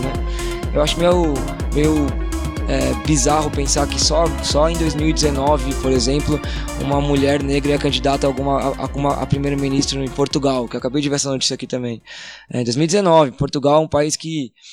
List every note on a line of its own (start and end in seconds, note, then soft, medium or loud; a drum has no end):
0.00 0.19 F1 medium
0.00 1.33 G#2 medium
0.00 1.33 F3 medium
0.00 5.43 G#3 medium
0.00 1.33 C4 loud
0.00 0.78 F4 loud
0.00 1.56 C5 medium
0.00 1.56 F5 medium
0.00 0.11 G#5 medium
0.00 1.56 C6 medium
0.00 closed hi-hat soft
0.00 low conga medium
0.15 0.23 F4 medium
0.15 kick loud
0.15 closed hi-hat soft
0.27 0.32 C5 medium
0.39 0.55 F1 medium
0.39 0.51 F4 loud
0.39 open hi-hat loud
0.51 0.56 F5 medium
0.51 closed hi-hat soft
0.63 0.71 F4 medium
0.63 kick loud
0.63 closed hi-hat soft
0.63 low conga medium
0.75 0.83 C4 medium
0.87 1.04 D#1 loud
0.87 1.61 D#4 loud
0.87 0.95 F5 medium
0.87 open hi-hat loud
1.00 1.11 C5 medium
1.00 closed hi-hat soft
1.11 1.16 D5 medium
1.11 kick loud
1.11 closed hi-hat soft
1.24 1.28 F4 loud
1.24 low conga loud
1.36 1.52 F1 loud
1.36 3.26 G#2 medium
1.36 3.26 E3 medium
1.36 3.26 C#4 loud
1.36 1.47 F4 medium
1.36 open hi-hat loud
1.48 1.53 F5 medium
1.48 closed hi-hat soft
1.60 2.34 E4 loud
1.60 1.65 E4 medium
1.60 5.43 C#5 medium
1.60 5.43 G#5 medium
1.60 3.51 C#6 medium
1.60 kick loud
1.60 closed hi-hat soft
1.72 1.80 B3 medium
1.72 open hi-hat medium
1.84 1.92 C#2 loud
1.84 1.92 F#4 medium
1.84 open hi-hat loud
1.84 low conga medium
1.96 2.12 C#2 loud
1.96 2.04 G#5 medium
1.96 closed hi-hat soft
2.08 2.16 E4 medium
2.08 kick loud
2.08 closed hi-hat soft
2.20 2.25 F#4 medium
2.32 2.49 C#2 loud
2.32 3.79 D#4 loud
2.32 2.40 E4 loud
2.32 open hi-hat loud
2.45 2.49 E4 medium
2.45 closed hi-hat soft
2.45 low conga medium
2.56 2.65 C#5 medium
2.56 kick loud
2.56 closed hi-hat soft
2.69 2.77 B3 medium
2.81 2.97 C#2 medium
2.81 2.89 C#5 loud
2.81 open hi-hat loud
2.93 3.01 G#5 medium
2.93 closed hi-hat soft
3.05 3.13 E4 medium
3.05 kick loud
3.05 closed hi-hat soft
3.05 low conga medium
3.17 3.25 G#5 loud
3.29 3.46 G#1 medium
3.29 5.20 G#2 medium
3.29 5.20 E3 medium
3.29 5.20 C#4 loud
3.29 3.37 E4 loud
3.29 open hi-hat loud
3.41 3.46 E5 medium
3.41 closed hi-hat soft
3.53 3.61 E4 medium
3.53 5.45 B5 medium
3.53 kick loud
3.53 closed hi-hat soft
3.66 3.73 B3 medium
3.66 open hi-hat medium
3.66 low conga medium
3.77 3.86 C#2 loud
3.77 4.65 C#4 loud
3.77 3.89 E4 loud
3.77 open hi-hat loud
3.90 4.06 C#2 medium
3.90 3.98 G#5 medium
3.90 closed hi-hat soft
4.02 4.10 E4 medium
4.02 kick loud
4.02 closed hi-hat soft
4.14 4.19 B4 medium
4.26 4.42 C#2 medium
4.26 4.38 E4 loud
4.26 open hi-hat loud
4.26 low conga medium
4.38 4.43 E5 medium
4.38 closed hi-hat soft
4.50 4.58 E4 medium
4.50 kick loud
4.50 closed hi-hat soft
4.62 4.70 B3 medium
4.74 4.91 B1 loud
4.74 5.37 B3 loud
4.74 4.82 E5 medium
4.74 open hi-hat loud
4.87 4.98 B4 medium
4.87 closed hi-hat soft
4.87 low conga medium
4.99 5.03 C#5 medium
4.99 kick loud
4.99 closed hi-hat soft
5.11 5.15 E4 loud
5.23 5.39 C#2 loud
5.23 7.14 A#2 medium
5.23 7.14 F3 medium
5.23 7.14 D4 loud
5.23 5.34 E4 medium
5.23 open hi-hat loud
5.35 5.40 E5 medium
5.35 closed hi-hat soft
5.47 5.52 F4 medium
5.47 6.21 F4 loud
5.47 13.17 A#4 medium
5.47 9.30 D5 medium
5.47 9.30 F5 medium
5.47 7.39 D6 medium
5.47 kick loud
5.47 closed hi-hat soft
5.59 5.71 C5 loud
5.59 open hi-hat medium
5.71 5.79 A#1 loud
5.71 5.79 G4 medium
5.71 open hi-hat loud
5.83 6.00 A#1 loud
5.83 5.91 G#5 medium
5.83 closed hi-hat soft
5.95 6.03 F4 medium
5.95 kick loud
5.95 closed hi-hat soft
5.95 low conga medium
6.08 6.12 G4 medium
6.19 6.36 A#1 loud
6.19 7.55 D4 loud
6.19 6.27 F4 loud
6.19 open hi-hat loud
6.32 6.36 F4 medium
6.32 closed hi-hat soft
6.44 6.52 D5 medium
6.44 kick loud
6.44 closed hi-hat soft
6.56 6.64 C4 medium
6.56 low conga medium
6.68 6.84 A#1 medium
6.68 6.76 D5 loud
6.68 open hi-hat loud
6.80 6.88 G#5 medium
6.80 closed hi-hat soft
6.92 7.00 F4 medium
6.92 kick loud
6.92 closed hi-hat soft
7.04 7.12 G#5 loud
7.16 7.33 F2 medium
7.16 9.07 A#2 medium
7.16 9.07 F3 medium
7.16 9.07 D4 loud
7.16 7.24 F4 loud
7.16 open hi-hat loud
7.16 low conga medium
7.29 7.33 F5 medium
7.29 closed hi-hat soft
7.40 7.48 F4 medium
7.40 9.32 C6 medium
7.40 kick loud
7.40 closed hi-hat soft
7.53 7.61 C4 medium
7.53 open hi-hat medium
7.65 7.73 A#1 medium
7.65 8.63 D4 loud
7.65 7.76 F4 loud
7.65 open hi-hat loud
7.77 7.93 A#1 medium
7.77 7.85 G#5 medium
7.77 closed hi-hat soft
7.77 low conga medium
7.89 7.97 F4 medium
7.89 kick loud
7.89 closed hi-hat soft
8.01 8.06 C5 medium
8.13 8.30 A#1 medium
8.13 8.25 F4 loud
8.13 open hi-hat loud
8.25 8.30 F5 medium
8.25 closed hi-hat soft
8.37 8.45 F4 medium
8.37 kick loud
8.37 closed hi-hat soft
8.37 low conga medium
8.50 8.57 C4 medium
8.61 8.78 G#1 loud
8.61 9.25 C4 loud
8.61 8.69 F5 medium
8.61 open hi-hat loud
8.74 8.85 C5 medium
8.74 closed hi-hat soft
8.86 8.90 D5 medium
8.86 kick loud
8.86 closed hi-hat soft
8.98 9.03 F4 loud
8.98 low conga medium
9.10 9.26 A#1 loud
9.10 11.01 A#2 medium
9.10 11.01 F#3 medium
9.10 11.01 C#4 loud
9.10 9.22 F4 medium
9.10 open hi-hat loud
9.22 9.27 F5 medium
9.22 closed hi-hat soft
9.34 9.39 F4 medium
9.34 10.08 F#4 loud
9.34 13.17 C#5 medium
9.34 13.17 A#5 medium
9.34 13.17 C#6 medium
9.34 kick loud
9.34 closed hi-hat soft
9.46 9.58 C5 loud
9.46 open hi-hat medium
9.58 9.67 F#1 loud
9.58 9.66 F#4 medium
9.58 open hi-hat loud
9.58 low conga loud
9.70 9.87 F#1 loud
9.70 9.78 G#5 medium
9.70 closed hi-hat soft
9.82 9.90 F4 medium
9.82 kick loud
9.82 closed hi-hat soft
9.95 9.99 F#4 medium
10.07 10.23 F#1 loud
10.07 11.42 F4 loud
10.07 10.15 F4 loud
10.07 open hi-hat loud
10.19 10.24 F4 medium
10.19 closed hi-hat soft
10.19 low conga loud
10.31 10.39 C#5 medium
10.31 kick loud
10.31 closed hi-hat soft
10.43 10.51 C4 medium
10.55 10.71 F#1 medium
10.55 10.63 C#5 loud
10.55 open hi-hat loud
10.67 10.75 G#5 medium
10.67 closed hi-hat soft
10.79 10.87 F4 medium
10.79 kick loud
10.79 closed hi-hat soft
10.79 low conga loud
10.92 10.99 G#5 loud
11.03 11.20 C#2 medium
11.03 12.47 A#2 medium
11.03 12.47 F#3 medium
11.03 12.47 C#4 loud
11.03 11.11 F4 loud
11.03 open hi-hat loud
11.16 11.20 F5 medium
11.16 closed hi-hat soft
11.28 11.36 F4 medium
11.28 kick loud
11.28 closed hi-hat soft
11.40 11.48 C4 medium
11.40 open hi-hat medium
11.40 low conga loud
11.52 11.60 F#1 loud
11.52 12.39 D#4 loud
11.52 11.64 F4 loud
11.52 open hi-hat loud
11.64 11.80 F#1 medium
11.64 11.72 G#5 medium
11.64 closed hi-hat soft
11.76 11.84 F4 medium
11.76 kick loud
11.76 closed hi-hat soft
11.88 11.93 C5 medium
12.00 12.17 F#1 medium
12.00 12.12 F4 loud
12.00 open hi-hat loud
12.00 low conga loud
12.13 12.17 F5 medium
12.13 closed hi-hat soft
12.24 12.32 F4 medium
12.24 kick loud
12.24 closed hi-hat soft
12.37 12.44 C4 medium
12.49 12.65 C#2 loud
12.49 13.20 A#2 loud
12.49 13.20 F#3 medium
12.49 13.12 C#4 loud
12.49 13.20 C#4 loud
12.49 12.57 F5 medium
12.49 open hi-hat loud
12.61 12.72 C5 medium
12.61 closed hi-hat soft
12.61 low conga loud
12.73 12.78 C#5 medium
12.73 kick loud
12.73 closed hi-hat soft
12.85 12.90 F4 loud
12.97 13.13 C#2 medium
12.97 13.09 F4 medium
12.97 open hi-hat loud
13.09 13.14 F5 medium
13.09 closed hi-hat soft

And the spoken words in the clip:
né? Eu acho meio, meio é, bizarro pensar que só, só em 2019, por exemplo, uma mulher negra é candidata a alguma a, a, a primeiro-ministro em Portugal, que eu acabei de ver essa notícia aqui também. É, 2019, Portugal é um país que